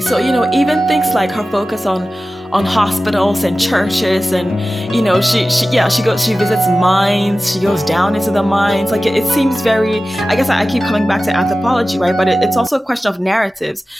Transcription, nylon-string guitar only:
0.00 1.33 F#3 medium
0.06 2.59 F#2 medium
1.07 2.56 A#4 medium
1.33 3.86 F#3 medium
2.60 4.49 F#2 medium
3.61 5.10 A#4 medium
3.86 6.39 F#3 medium
4.50 4.87 G#2 medium
4.88 5.13 A#2 medium
5.14 7.63 B2 medium
6.15 7.63 B4 medium
6.40 7.65 F#3 medium
7.65 10.19 F#2 medium
7.65 8.91 F#3 medium
7.65 10.16 C#4 medium
7.65 10.16 F#4 medium
7.65 8.67 A4 medium
8.69 10.17 A4 medium
8.93 11.44 F#3 medium
10.20 12.67 F#2 medium
11.45 12.67 F#3 medium

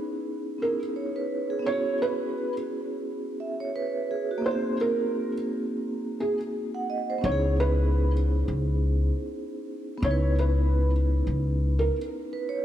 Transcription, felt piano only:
0.62 0.79 A#4 medium
1.66 1.97 C#5 medium
2.02 2.53 B4 medium
4.46 4.77 C5 medium
4.81 5.32 A#4 medium
6.20 6.38 G#4 medium
7.25 7.56 C#5 medium
7.60 8.11 B4 medium
10.04 10.35 C#5 medium
10.39 10.90 B4 medium
11.79 11.96 A#4 medium

